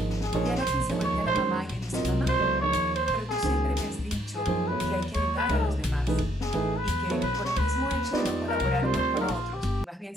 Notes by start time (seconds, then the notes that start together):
Already playing: G#1
0.00 F3 A#3 D#4 G#4 D#5
0.10 snare
0.21 G#4, snare
0.32 A#1 F3 A#3 D#4 G#4 C#5, ride
0.44 snare
0.55 C5, snare
0.67 C2, hi-hat pedal, ride
0.79 A#1
0.89 G#1 F3 A#3 D#4 G#4 C#5, ride
1.01 D#2 C#5, ride
1.13 C#2
1.24 A#1 C5
1.35 F2 D#3 G#3 C#4 F#4 C5, ride
1.69 A#1, ride
1.81 snare
1.92 F#3 C4 F4 A#4 D#5, snare
2.04 C2, hi-hat pedal, ride
2.26 C5, kick, ride
2.39 C#2 F#3 B3 E4 A4 D5
2.61 F3 A#3 D#4 G#4 C#5
2.73 D#2, hi-hat pedal, ride
2.94 C5, ride
3.05 A#1 C5, ride
3.29 G#4, snare
3.42 C#2 D#3 G#3 C#4 F#4 C5, ride
3.76 F2, snare, hi-hat pedal, ride
3.99 muted upright bass stroke, kick
4.11 G#2, hi-hat pedal, ride
4.35 G#4
4.45 F#2 F3 A#3 D#4 G#4 C5, ride
4.67 F#3 B3 E4 A4 B4
4.72 C#5
4.80 E2, hi-hat pedal, ride
5.02 ride
5.14 D#2 C#5, ride
5.37 B4
5.49 C#2 A3 D#4 G#4 C#5 E5, ride
5.83 B1, hi-hat pedal, ride
6.06 E3 A3 D#4 G#4 B4, ride
6.18 F#1, ride
6.41 G#4, snare
6.53 A1 E3 A3 D#4 G#4 B4, ride
6.76 B4
6.87 E2, hi-hat pedal, ride
7.10 F#3 B3 E4 A4 C#5, ride
7.22 B1 B4, ride
7.33 snare
7.45 C#5, snare
7.56 D2 B4, ride
7.91 D#2, ride
8.02 snare
8.12 B3 D#4 F4 G4 D5, muted upright bass stroke, snare
8.25 F2, hi-hat pedal, ride
8.48 A#4
8.60 C2, ride
8.82 G3 C4 F4 A#4 C5 D5
8.94 D2 C5, hi-hat pedal, ride
9.15 A#3 D#4 G#4 D5 F5, ride
9.20 A#4
9.28 A#1 F4, ride
9.53 G4
9.63 G1, ride